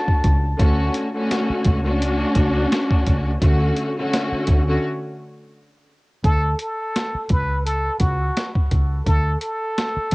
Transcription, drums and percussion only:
0.08 kick
0.24 kick, closed hi-hat
0.59 kick, closed hi-hat
0.94 closed hi-hat
1.31 snare, closed hi-hat
1.64 kick, closed hi-hat
2.02 closed hi-hat
2.35 kick, closed hi-hat
2.72 snare, closed hi-hat
2.91 kick
3.06 kick, closed hi-hat
3.42 kick, closed hi-hat
3.77 closed hi-hat
4.13 snare, closed hi-hat
4.47 kick, closed hi-hat
6.24 kick, closed hi-hat
6.59 closed hi-hat
6.96 snare, closed hi-hat
7.29 kick, closed hi-hat
7.67 closed hi-hat
8.00 kick, closed hi-hat
8.37 snare, closed hi-hat
8.55 kick
8.71 kick, closed hi-hat
9.06 kick, closed hi-hat
9.41 closed hi-hat
9.78 snare, closed hi-hat
10.12 closed hi-hat

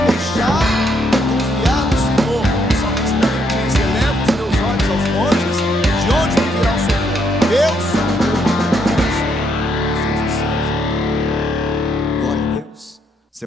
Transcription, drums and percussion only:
0.08 snare, open hi-hat
0.35 snare
0.48 floor tom
0.61 kick, crash
0.86 ride
1.12 snare, ride
1.27 snare
1.39 ride
1.65 kick, ride
1.91 kick, ride
2.18 snare, ride
2.44 kick, ride
2.70 kick, ride
2.97 ride
3.22 snare, ride
3.50 ride
3.75 kick, ride
4.01 kick, ride
4.28 snare, ride
4.53 kick, ride
4.67 snare
4.79 kick, ride
5.05 ride
5.31 snare, ride
5.45 snare
5.58 ride
5.84 kick, ride
6.10 kick, ride
6.37 snare, ride
6.63 kick, ride
6.89 kick, ride
7.15 ride
7.41 snare, ride
7.68 ride
7.94 snare
8.07 snare
8.20 snare
8.33 snare
8.46 snare
8.59 snare
8.72 snare
8.85 snare
8.98 kick, snare, crash

